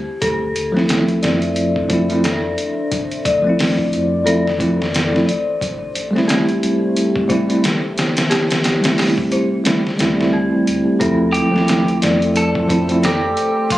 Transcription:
Already playing: synth bell G4 C5
0.21 sub bass D2, ambient pad D4 C5 E5, synth bell A4, kick, closed hi-hat
0.56 sub bass D2, closed hi-hat
0.72 tine electric piano F3 A3
0.77 tine electric piano C4 E4, snare
0.89 snare, closed hi-hat
1.08 closed hi-hat
1.23 sub bass F2, synth bell D5, snare, closed hi-hat
1.42 closed hi-hat
1.56 closed hi-hat
1.76 kick
1.89 tine electric piano F3 A3 C4 E4, kick, closed hi-hat
2.09 tine electric piano F3 A3 C4 E4, closed hi-hat
2.24 synth bell A4, snare, closed hi-hat
2.58 closed hi-hat
2.91 ambient pad D5, kick, closed hi-hat
3.11 closed hi-hat
3.25 sub bass D2, synth bell D5, kick, closed hi-hat
3.42 tine electric piano F3 A3
3.47 tine electric piano C4 E4
3.59 snare, open hi-hat
3.79 kick
3.93 sub bass F2, closed hi-hat
4.24 tine electric piano F3 A3 C4 E4, synth bell A4, closed hi-hat
4.47 snare
4.58 tine electric piano F3 A3 C4 E4, kick, closed hi-hat
4.82 snare
4.94 snare, closed hi-hat
5.11 tine electric piano F3 A3 C4 E4
5.16 snare
5.26 sub bass A1, synth bell D5, closed hi-hat
5.61 sub bass A1, ambient pad A3 G4, kick, closed hi-hat
5.95 sub bass A1, closed hi-hat
6.11 tine electric piano G3 A3
6.15 tine electric piano C4 E4, snare
6.28 synth bell G4, snare, closed hi-hat
6.49 closed hi-hat
6.63 sub bass C2, closed hi-hat
6.96 closed hi-hat
7.16 kick
7.28 tine electric piano G3 A3 C4 E4, synth bell C5, kick, closed hi-hat
7.48 tine electric piano G3 A3 C4 E4, closed hi-hat
7.64 snare, closed hi-hat
7.98 snare, closed hi-hat
8.17 snare, closed hi-hat
8.30 synth bell G4, snare, closed hi-hat
8.51 snare, closed hi-hat
8.64 sub bass A1, snare, closed hi-hat
8.80 tine electric piano G3 A3, closed hi-hat
8.85 tine electric piano C4 E4, snare
8.98 snare, open hi-hat
9.18 kick
9.32 sub bass C2, synth bell C5, closed hi-hat
9.64 tine electric piano G3 A3 C4 E4, snare, closed hi-hat
9.87 snare
9.98 sub bass D2, tine electric piano G3 A3 C4 E4, snare, closed hi-hat
10.15 tine electric piano G3 A3
10.20 tine electric piano C4 E4, snare
10.33 synth bell G4
10.54 sub bass A1
10.67 sub bass D2, closed hi-hat
10.99 sub bass D2, tine electric piano F3 A3 C4 E4, synth drone A3, synth bell A4, ambient pad C5 E6, kick, closed hi-hat, sub drop
11.33 sub bass D2, clean electric guitar G4, closed hi-hat
11.51 tine electric piano F3 A3
11.56 tine electric piano C4 E4, snare
11.68 snare, closed hi-hat
11.88 closed hi-hat
12.02 sub bass F2, synth bell D5, snare, closed hi-hat
12.22 closed hi-hat
12.36 clean electric guitar A4, closed hi-hat
12.55 kick
12.68 tine electric piano F3 A3 C4 E4, kick, closed hi-hat
12.88 tine electric piano F3 A3 C4 E4, closed hi-hat
13.03 clean electric guitar G4, synth bell A4, snare, closed hi-hat
13.37 closed hi-hat
13.70 clean electric guitar F4, kick, closed hi-hat

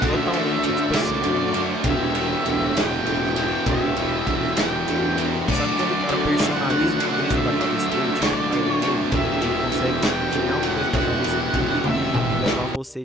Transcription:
0.01 fingered electric bass D2, overdriven electric guitar D3 A3 D4 F#4, lead electric guitar E5, kick, ride
0.32 fingered electric bass D2, overdriven electric guitar D3 A3 D4 F#4, ride
0.62 fingered electric bass D2, overdriven electric guitar D3 A3 D4 F#4, ride
0.92 fingered electric bass D2, overdriven electric guitar D3 A3 D4 F#4, snare, ride
0.97 lead electric guitar D5
1.22 fingered electric bass F#2, overdriven electric guitar D3 A3 D4 F#4, ride
1.53 overdriven electric guitar D3 A3 D4 F#4, ride
1.83 fingered electric bass E1, distorted electric guitar E2 B2, overdriven electric guitar E3 B3 E4 G4, kick, ride
1.88 overdriven electric guitar E3, lead electric guitar E5
2.14 distorted electric guitar E2 B2, overdriven electric guitar E3 B3 E4 G4, ride
2.18 distorted electric guitar E3
2.44 fingered electric bass E1, distorted electric guitar E2, overdriven electric guitar E3 B3 E4 G4, ride
2.48 distorted electric guitar B2 E3
2.74 fingered electric bass E1, distorted electric guitar E2 B2, overdriven electric guitar E3 B3 E4 G4, lead electric guitar G5, snare, ride
3.04 fingered electric bass E1, distorted electric guitar E2 B2, overdriven electric guitar E3 B3 E4 G4, ride
3.35 distorted electric guitar E2 B2, overdriven electric guitar E3 B3 E4 G4, ride
3.66 fingered electric bass E1, distorted electric guitar E2 B2, overdriven electric guitar E3 B3 E4 G4, kick, ride
3.70 lead electric guitar E5
3.96 fingered electric bass E1, distorted electric guitar E2 B2, overdriven electric guitar E3 B3 E4 G4, ride
4.26 fingered electric bass E1, distorted electric guitar E2 B2, overdriven electric guitar E3 B3 E4 G4, kick, ride
4.56 fingered electric bass E1, distorted electric guitar E2 B2, overdriven electric guitar E3 B3 E4 G4, snare, ride
4.61 lead electric guitar G5
4.86 distorted electric guitar E2 B2, fingered electric bass E2, overdriven electric guitar E3 B3 E4 G4, ride
5.16 distorted electric guitar E2 B2, overdriven electric guitar E3 B3 E4 G4, ride
5.21 overdriven electric guitar E2
5.47 fingered electric bass D2, overdriven electric guitar D3 F#3 A3 D4 F#4, kick, crash
5.52 lead electric guitar D5
5.77 overdriven electric guitar D3 F#3 A3 D4 F#4, ride
6.08 fingered electric bass D2, overdriven electric guitar D3 F#3 A3 D4 F#4, ride
6.38 fingered electric bass D2, overdriven electric guitar D3 F#3 A3 D4 F#4, snare, ride
6.43 lead electric guitar F#5
6.69 fingered electric bass D2, overdriven electric guitar D3 F#3 A3 D4 F#4, ride
7.00 overdriven electric guitar D3 F#3 A3 D4 F#4, ride
7.30 fingered electric bass D2, overdriven electric guitar D3 F#3 A3 D4 F#4, kick, ride
7.34 lead electric guitar E5
7.61 fingered electric bass D2, overdriven electric guitar D3 F#3 A3 D4 F#4, ride
7.90 fingered electric bass D2, overdriven electric guitar D3 F#3 A3 D4 F#4, ride
8.21 fingered electric bass D2, overdriven electric guitar D3 F#3 A3 D4 F#4, lead electric guitar D5, snare, ride
8.51 fingered electric bass D2, overdriven electric guitar D3 F#3 A3 D4 F#4, ride
8.68 lead electric guitar C#5
8.82 overdriven electric guitar D3 F#3 A3 D4 F#4, ride
9.10 fingered electric bass E1, distorted electric guitar E2 B2, overdriven electric guitar E3 B3 E4 G4, kick, ride
9.15 lead electric guitar E5
9.41 distorted electric guitar E2 B2, overdriven electric guitar E3 B3 E4 G4, ride
9.71 fingered electric bass E1, distorted electric guitar E2 B2, overdriven electric guitar E3 B3 E4 G4, ride
10.02 fingered electric bass E1, distorted electric guitar E2 B2, overdriven electric guitar E3 B3 E4 G4, lead electric guitar G5, snare, ride
10.31 fingered electric bass E1, distorted electric guitar E2 B2, overdriven electric guitar E3 B3 E4 G4, ride
10.61 distorted electric guitar E2 B2, overdriven electric guitar E3 B3 E4 G4, ride
10.66 overdriven electric guitar E2, lead electric guitar F#5
10.91 fingered electric bass E1, distorted electric guitar E2 B2, overdriven electric guitar E3 B3 E4 G4, kick, ride
10.96 overdriven electric guitar E3, lead electric guitar F#5
11.21 fingered electric bass E1, distorted electric guitar E2 B2, overdriven electric guitar E3 B3 E4 G4, ride
11.52 fingered electric bass E1, distorted electric guitar E2 B2, overdriven electric guitar E3 B3 E4 G4, kick, ride
11.83 fingered electric bass E1, distorted electric guitar E2 B2, overdriven electric guitar E3 B3 E4 G4, high tom
11.87 lead electric guitar E5
12.13 fingered electric bass G#1, distorted electric guitar E2 B2, overdriven electric guitar E3 B3 E4 G4, mid tom
12.30 mid tom
12.44 distorted electric guitar E2 B2, overdriven electric guitar E3 B3 E4 G4, snare

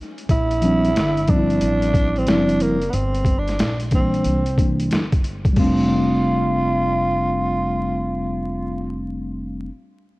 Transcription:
0.18 closed hi-hat
0.30 upright bass A#1, tenor saxophone E4, kick, closed hi-hat
0.51 closed hi-hat
0.62 tine electric piano F3 G3 C4 D4, closed hi-hat
0.84 closed hi-hat
0.96 upright bass G1, snare, closed hi-hat
1.17 closed hi-hat
1.27 tine electric piano F3 G3 C4 D#4, tenor saxophone D4, kick, closed hi-hat
1.36 tine electric piano E4
1.50 closed hi-hat
1.61 upright bass A1, closed hi-hat
1.82 closed hi-hat
1.94 kick, closed hi-hat
2.16 tenor saxophone C4, closed hi-hat
2.26 upright bass F#1, tine electric piano F3 G3 C4 E4, tenor saxophone D4, snare, closed hi-hat
2.49 closed hi-hat
2.60 tenor saxophone A#3, closed hi-hat
2.82 closed hi-hat
2.90 upright bass G1, tenor saxophone B3, closed hi-hat
2.94 tenor saxophone C4
3.14 closed hi-hat
3.25 kick, closed hi-hat
3.38 tenor saxophone D4
3.47 snare, closed hi-hat
3.59 upright bass A#1, snare, closed hi-hat
3.80 closed hi-hat
3.91 tine electric piano E3 G3 A#3 D4, tenor saxophone C4, kick, closed hi-hat
4.14 closed hi-hat
4.24 upright bass C2, closed hi-hat
4.46 closed hi-hat
4.57 tine electric piano E3 G3 A#3 D4, kick, closed hi-hat
4.80 closed hi-hat
4.91 upright bass G1, snare, closed hi-hat
5.13 kick, closed hi-hat
5.24 closed hi-hat
5.45 kick, closed hi-hat
5.53 tine electric piano G3 A3, kick, crash
5.57 upright bass F1, tine electric piano C4, tenor saxophone F4
5.63 tine electric piano D4

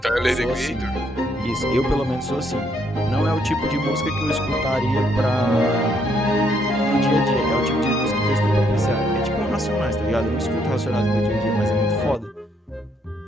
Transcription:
0.04 double bass section F1, cello section F2, violin section C5
0.26 viola section C4 F4, violin section G#4 C5 D#5
0.49 viola section C4 F4, violin section G#4 C5 F5
0.72 double bass section C2, cello section C2, violin section G5
0.94 viola section C4 F4, violin section G#4 C5 G#5
1.16 viola section C4 F4, violin section G#4 C5 A#5
1.38 double bass section E1, cello section E2, violin section C6
1.61 viola section C4 G4, violin section A#4 C5
1.83 viola section C4 G4, violin section A#4 C5 G#5
2.05 double bass section F1, cello section F2, violin section G5
2.28 viola section C4 F4, violin section G#4 C5
2.51 viola section C4 F4, violin section G#4 C5 F5
2.72 double bass section G#1, cello section G#2, violin section D#5
2.94 viola section C4 D#4, violin section G#4 C5 G5
3.16 viola section C4 D#4, violin section G#4 C5 G#5
3.39 cello section D#2, double bass section D#2, violin section A#5
3.60 viola section C4 D#4, violin section G#4 C5 C6
3.84 viola section C4 D#4, violin section G#4 C5 C#6
4.06 double bass section G1, cello section G2, violin section D#6
4.29 viola section C#4 D#4, violin section A#4 D#5
4.50 viola section C#4 D#4, violin section A#4 D#5 C6
4.72 double bass section G#1, cello section G#2, violin section A#5
4.94 viola section C4 D#4, violin section G#4 D#5
5.16 viola section C4 D#4, violin section G#4 D#5 G#5
5.39 double bass section A#1, cello section A#2, viola section A#3 D#4, violin section G4 C#5 D#5
5.61 violin section F5
5.82 violin section G5
6.05 double bass section C2, cello section C3, viola section G#3 D#4, violin section G#4 D#5 G#5
6.26 violin section A#5
6.49 violin section C6
6.71 double bass section C#2, cello section C#3, viola section G#3 G#4, violin section G#4 C#5 F5
6.95 violin section G#5
7.06 violin section C5
7.17 violin section A#5
7.39 double bass section D#2, cello section D#3, viola section A#3 D#4, violin section G4 A#4 C6
7.63 violin section C#6
7.84 violin section D#6
8.06 double bass section G#1, cello section G#2, viola section G#3 D#4, violin section G#4 C5 C6
8.31 violin section A#5
8.41 viola section G3
8.53 violin section G#5
8.75 cello section C#2, double bass section C#2, viola section F3 F4, violin section A#4 C#5 G5
9.22 violin section F5
9.46 cello section D#2, double bass section D#2, viola section G#3 D#4, violin section G#4 C5 D#5
10.17 cello section D#2, viola section A#3 D#4, violin section G4 A#4 D#5
10.40 cello section G2, violin section G#4 F5
10.63 cello section G#2, violin section A#4 G5
10.86 double bass section G#1, cello section G#2, viola section G#3, violin section C5 G#5
11.31 double bass section A#1, cello section A#2, viola section A#3, violin section C#5 A#5
11.54 double bass section G#1, cello section G#2, viola section G#3, violin section C5 G#5
11.98 cello section D#2, double bass section D#2, viola section D#3, violin section G4 D#5

